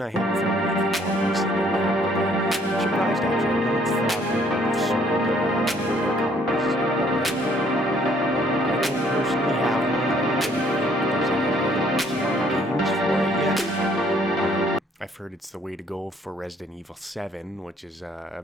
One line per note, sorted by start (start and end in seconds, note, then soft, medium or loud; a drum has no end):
0.14 1.11 F3 medium
0.14 1.12 G3 medium
0.14 0.43 G3 medium
0.14 1.12 A#3 medium
0.14 1.13 D4 medium
0.14 0.43 G4 medium
0.14 0.43 D5 medium
0.14 0.43 F5 medium
0.14 0.43 A#5 loud
0.18 1.13 F4 medium
0.46 0.73 G3 medium
0.46 0.73 G4 medium
0.46 0.73 D5 medium
0.46 0.73 F5 medium
0.46 0.73 A#5 medium
0.75 1.03 G3 medium
0.75 1.03 G4 medium
0.75 1.03 D5 medium
0.75 1.03 F5 medium
0.75 1.03 A#5 medium
0.95 clap medium
1.05 1.32 G3 medium
1.05 1.32 G4 medium
1.05 1.32 D5 medium
1.05 1.32 F5 medium
1.05 1.32 G5 loud
1.14 1.32 F3 medium
1.14 1.32 G3 medium
1.14 1.32 A#3 medium
1.14 1.32 D4 medium
1.14 1.33 F4 medium
1.33 1.71 F3 medium
1.33 1.71 G3 medium
1.33 1.72 G3 medium
1.33 1.72 A#3 medium
1.33 1.72 D4 medium
1.33 1.72 G4 medium
1.33 1.72 D5 medium
1.33 1.72 F5 medium
1.33 1.72 A#5 medium
1.72 2.69 F3 medium
1.72 2.70 G3 medium
1.72 2.01 G3 loud
1.72 2.70 A#3 medium
1.72 2.71 D4 medium
1.72 2.71 F4 medium
1.72 2.01 G4 medium
1.72 2.01 D5 medium
1.72 2.01 F5 medium
1.72 2.01 A#5 loud
2.03 2.31 G3 medium
2.03 2.31 G4 medium
2.03 2.31 D5 medium
2.03 2.31 F5 medium
2.03 2.31 A#5 medium
2.33 2.60 G3 medium
2.33 2.60 G4 medium
2.33 2.60 D5 medium
2.33 2.60 F5 medium
2.33 2.60 A#5 medium
2.53 clap medium
2.63 2.90 G3 medium
2.63 2.90 G4 medium
2.63 2.90 D5 medium
2.63 2.90 F5 medium
2.63 2.90 G5 medium
2.72 2.90 F3 medium
2.72 2.90 G3 medium
2.72 2.90 A#3 medium
2.72 2.90 D4 medium
2.72 2.91 F4 medium
2.91 3.29 D#3 medium
2.91 3.29 G#3 medium
2.91 3.30 A#3 medium
2.91 3.30 C4 medium
2.91 3.30 G#4 medium
2.91 3.29 C5 medium
2.91 3.29 D#5 medium
2.91 3.30 G5 medium
2.91 3.29 A#5 medium
3.30 4.27 D#3 medium
3.30 4.28 G#3 medium
3.30 4.28 A#3 medium
3.30 3.59 A#3 loud
3.30 4.29 C4 medium
3.30 4.29 F4 medium
3.30 3.59 G#4 medium
3.30 3.59 C5 medium
3.30 3.59 D#5 medium
3.30 3.59 A#5 loud
3.62 3.89 A#3 medium
3.62 3.89 G#4 medium
3.62 3.89 C5 medium
3.62 3.89 D#5 medium
3.62 3.89 A#5 medium
3.91 4.18 A#3 medium
3.91 4.18 G#4 medium
3.91 4.18 C5 medium
3.91 4.18 D#5 medium
3.91 4.18 A#5 medium
4.11 clap medium
4.21 4.48 A#3 medium
4.21 4.48 G#4 medium
4.21 4.48 C5 medium
4.21 4.48 D#5 medium
4.21 4.48 G#5 medium
4.29 4.47 D#3 medium
4.29 4.48 G#3 medium
4.29 4.48 A#3 medium
4.29 4.48 C4 medium
4.29 4.48 F4 medium
4.49 4.87 D#3 medium
4.49 4.87 G#3 medium
4.49 4.87 A#3 medium
4.49 4.88 C4 medium
4.49 4.87 G#4 medium
4.49 4.87 C5 medium
4.49 4.87 D#5 medium
4.49 4.88 G5 medium
4.49 4.87 A#5 medium
4.88 5.85 D#3 medium
4.88 5.86 G#3 medium
4.88 5.17 A#3 medium
4.88 5.86 A#3 medium
4.88 5.87 C4 medium
4.88 5.17 G#4 medium
4.88 5.17 C5 medium
4.88 5.17 D#5 medium
4.88 5.17 A#5 loud
4.92 5.87 F4 medium
5.19 5.47 A#3 medium
5.19 5.47 G#4 medium
5.19 5.47 C5 medium
5.19 5.47 D#5 medium
5.19 5.47 A#5 medium
5.49 5.76 A#3 medium
5.49 5.76 G#4 medium
5.49 5.76 C5 medium
5.49 5.76 D#5 medium
5.49 5.76 A#5 medium
5.69 clap medium
5.79 5.86 A#3 medium
5.79 5.86 G#4 medium
5.79 5.86 C5 medium
5.79 5.86 D#5 medium
5.79 5.86 G#5 loud
5.88 6.05 D#3 medium
5.88 6.06 G#3 medium
5.88 6.16 A#3 medium
5.88 6.06 A#3 medium
5.88 6.06 C4 medium
5.88 6.06 F4 medium
5.88 6.16 G#4 medium
5.88 6.16 C5 medium
5.88 6.16 D#5 medium
5.88 6.16 C6 medium
6.07 6.44 D#3 medium
6.07 6.45 G#3 medium
6.07 6.45 A#3 medium
6.07 6.46 C4 medium
6.07 6.46 G4 medium
6.18 6.27 A#3 medium
6.18 6.27 G#4 medium
6.18 6.27 C5 medium
6.18 6.27 D#5 medium
6.18 6.27 A#5 loud
6.46 7.43 D#3 medium
6.46 7.43 G3 medium
6.46 7.44 A#3 medium
6.46 6.75 C4 loud
6.46 7.45 D4 medium
6.46 6.75 G4 medium
6.46 6.75 D5 medium
6.46 6.75 D#5 medium
6.46 6.75 F5 medium
6.46 6.75 A#5 loud
6.50 7.45 F4 medium
6.77 7.05 C4 medium
6.77 7.04 G4 medium
6.77 7.05 D5 medium
6.77 7.05 D#5 medium
6.77 7.05 F5 medium
6.77 7.05 A#5 medium
7.07 7.34 C4 medium
7.07 7.34 G4 medium
7.07 7.34 D5 medium
7.07 7.34 D#5 medium
7.07 7.34 F5 medium
7.07 7.34 A#5 medium
7.26 clap medium
7.36 7.64 C4 medium
7.36 7.64 G4 medium
7.36 7.64 D5 medium
7.36 7.64 D#5 medium
7.36 7.64 F5 medium
7.36 7.64 G5 medium
7.45 7.63 D#3 medium
7.45 7.63 G3 medium
7.45 7.64 A#3 medium
7.45 7.64 D4 medium
7.45 7.64 F4 medium
7.65 8.02 D#3 medium
7.65 8.03 G3 medium
7.65 8.03 A#3 medium
7.65 8.03 C4 medium
7.65 8.03 G4 medium
7.65 8.04 G4 medium
7.65 8.03 D5 medium
7.65 8.03 D#5 medium
7.65 8.03 F5 medium
7.65 8.03 A#5 medium
8.04 9.01 D#3 medium
8.04 9.01 G3 medium
8.04 9.02 A#3 medium
8.04 8.33 C4 medium
8.04 9.02 D4 medium
8.04 9.03 F4 medium
8.04 8.33 G4 medium
8.04 8.33 D5 medium
8.04 8.33 D#5 medium
8.04 8.33 F5 medium
8.04 8.33 A#5 loud
8.35 8.62 C4 medium
8.35 8.62 G4 medium
8.35 8.62 D5 medium
8.35 8.62 D#5 medium
8.35 8.62 F5 medium
8.35 8.62 A#5 medium
8.65 8.92 C4 medium
8.65 8.92 G4 medium
8.65 8.92 D5 medium
8.65 8.92 D#5 medium
8.65 8.92 F5 medium
8.65 8.92 A#5 medium
8.84 clap medium
8.94 9.22 C4 medium
8.94 9.22 G4 medium
8.94 9.22 D5 medium
8.94 9.22 D#5 medium
8.94 9.22 F5 medium
8.94 9.22 G5 medium
9.03 9.21 D#3 medium
9.03 9.21 G3 medium
9.03 9.22 A#3 medium
9.03 9.22 D4 medium
9.03 9.22 F4 medium
9.23 9.60 D#3 medium
9.23 9.61 G3 medium
9.23 9.61 A#3 medium
9.23 9.61 C4 medium
9.23 9.61 G4 medium
9.23 9.62 G4 medium
9.23 9.61 D5 medium
9.23 9.61 D#5 medium
9.23 9.61 F5 medium
9.23 9.61 A#5 medium
9.61 10.59 D#3 medium
9.61 10.59 G3 medium
9.61 10.60 A#3 medium
9.61 9.91 C4 loud
9.61 10.60 D4 medium
9.61 9.91 G4 medium
9.61 9.91 D5 medium
9.61 9.91 D#5 medium
9.61 9.91 F5 medium
9.61 9.91 A#5 loud
9.65 10.61 F4 medium
9.93 10.20 C4 medium
9.93 10.20 G4 medium
9.93 10.20 D5 medium
9.93 10.20 D#5 medium
9.93 10.20 F5 medium
9.93 10.20 A#5 medium
10.23 10.50 C4 medium
10.23 10.50 G4 medium
10.23 10.50 D5 medium
10.23 10.50 D#5 medium
10.23 10.50 F5 medium
10.23 10.50 A#5 medium
10.42 clap medium
10.52 10.80 C4 medium
10.52 10.80 G4 medium
10.52 10.80 D5 medium
10.52 10.80 D#5 medium
10.52 10.80 F5 medium
10.52 10.80 G5 medium
10.61 10.79 D#3 medium
10.61 10.79 G3 medium
10.61 10.80 A#3 medium
10.61 10.80 D4 medium
10.61 10.80 F4 medium
10.81 11.18 D#3 medium
10.81 11.19 G3 medium
10.81 11.19 A#3 medium
10.81 11.19 C4 medium
10.81 11.19 G4 medium
10.81 11.20 G4 medium
10.81 11.19 D5 medium
10.81 11.19 D#5 medium
10.81 11.19 F5 medium
10.81 11.19 A#5 medium
11.19 12.17 D#3 medium
11.19 12.17 G3 medium
11.19 12.18 A#3 medium
11.19 11.49 C4 medium
11.19 12.18 D4 medium
11.19 12.19 F4 medium
11.19 11.49 G4 medium
11.19 11.49 D5 medium
11.19 11.49 D#5 medium
11.19 11.49 F5 medium
11.19 11.49 A#5 loud
11.51 11.78 C4 medium
11.51 11.78 G4 medium
11.51 11.78 D5 medium
11.51 11.78 D#5 medium
11.51 11.78 F5 medium
11.51 11.78 A#5 loud
11.80 12.08 C4 medium
11.80 12.08 G4 medium
11.80 12.08 D5 medium
11.80 12.08 D#5 medium
11.80 12.08 F5 medium
11.80 12.08 A#5 medium
12.00 clap medium
12.10 12.18 C4 medium
12.10 12.18 G4 medium
12.10 12.18 D5 medium
12.10 12.18 D#5 medium
12.10 12.18 F5 medium
12.10 12.18 G5 medium
12.19 12.37 D#3 medium
12.19 12.37 G3 medium
12.19 12.37 A#3 medium
12.19 12.47 C4 medium
12.19 12.38 D4 medium
12.19 12.38 F4 medium
12.19 12.47 G4 medium
12.19 12.47 D5 medium
12.19 12.47 D#5 medium
12.19 12.47 F5 medium
12.19 12.47 C6 medium
12.39 12.76 D#3 medium
12.39 12.77 G3 medium
12.39 12.77 A#3 medium
12.39 12.77 D4 medium
12.39 12.78 G4 medium
12.50 12.58 C4 medium
12.50 12.58 G4 medium
12.50 12.58 D5 medium
12.50 12.58 D#5 medium
12.50 12.58 F5 medium
12.50 12.58 A#5 loud
12.77 13.75 F3 medium
12.77 13.75 G3 medium
12.77 13.06 G3 loud
12.77 13.76 A#3 medium
12.77 13.76 D4 medium
12.77 13.06 G4 medium
12.77 13.06 D5 medium
12.77 13.06 F5 medium
12.77 13.06 A#5 loud
12.81 13.77 F4 medium
13.09 13.36 G3 medium
13.09 13.36 G4 medium
13.09 13.36 D5 medium
13.09 13.36 F5 medium
13.09 13.36 A#5 medium
13.38 13.66 G3 medium
13.38 13.66 G4 medium
13.38 13.66 D5 medium
13.38 13.66 F5 medium
13.38 13.66 A#5 medium
13.58 snare loud
13.58 clap medium
13.68 13.95 G3 medium
13.68 13.95 G4 medium
13.68 13.95 D5 medium
13.68 13.95 F5 medium
13.68 13.95 G5 medium
13.77 13.95 F3 medium
13.77 13.95 G3 medium
13.77 13.95 A#3 medium
13.77 13.96 D4 medium
13.77 13.96 F4 medium
13.97 14.34 F3 medium
13.97 14.34 G3 medium
13.97 14.35 G3 medium
13.97 14.35 A#3 medium
13.97 14.35 D4 medium
13.97 14.35 G4 medium
13.97 14.35 D5 medium
13.97 14.35 F5 medium
13.97 14.35 A#5 medium
14.35 14.79 F3 medium
14.35 14.79 G3 medium
14.35 14.64 G3 loud
14.35 14.79 A#3 medium
14.35 14.79 D4 medium
14.35 14.79 F4 medium
14.35 14.64 G4 medium
14.35 14.64 D5 medium
14.35 14.64 F5 medium
14.35 14.64 A#5 loud
14.67 14.79 G3 medium
14.67 14.79 G4 medium
14.67 14.79 D5 medium
14.67 14.79 F5 medium
14.67 14.79 A#5 medium